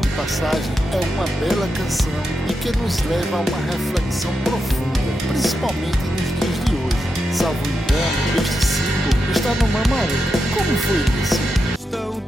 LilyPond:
<<
  \new Staff \with { instrumentName = "Fingered electric bass" } { \clef bass \time 4/4 \key g \minor \tempo 4 = 122 g,,8 g,,8 g,,8 g,,8 g,,8 g,,8 bes,,8 e,,8 | f,,8 f,,8 f,,8 f,,8 g,,8 g,8 d,4 | c,8 c,8 c,8 c8 c,8 c,8 ees,8 ees,8 | f,,8 f,,8 f,,8 f,,8 f,,8 f,8 a,,4 |
g,,8 g,,8 g,,8 g,,8 g,,8 g,,8 g,,8 g,,8 | f,,8 f,,8 f,,8 fis,,8 g,,8 g,,8 g,,8 bes,,8 | }
  \new DrumStaff \with { instrumentName = "Drums" } \drummode { \time 4/4 <cymc bd cymr>8 cymr8 <cymr sn>8 <bd cymr>8 cymr8 cymr8 <cymr sn>8 cymr8 | <bd cymr>8 cymr8 <cymr sn>8 <bd cymr>8 <bd cymr>8 cymr8 <cymr sn>8 cymr8 | <bd cymr>8 cymr8 <cymr sn>8 <bd cymr>8 <bd cymr>8 cymr8 <cymr sn>8 cymr8 | <bd cymr>8 cymr8 <cymr sn>8 <bd cymr>8 <bd cymr>8 cymr8 <cymr sn>8 cymr8 |
<cymc bd>8 cymc16 sn16 <cymc sn>8 <cymc bd>8 cymc8 <cymc bd>8 <cymc sn>8 <cymc bd>8 | <cymc bd>8 cymc8 <cymc sn>8 cymc8 cymc8 <cymc bd>8 <cymc sn>8 <cymc bd>8 | }
>>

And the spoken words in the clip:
de passagem, é uma bela canção e que nos leva a uma reflexão profunda, principalmente nos dias de hoje. Salvo engano, este single está no Mama 1. Como foi isso?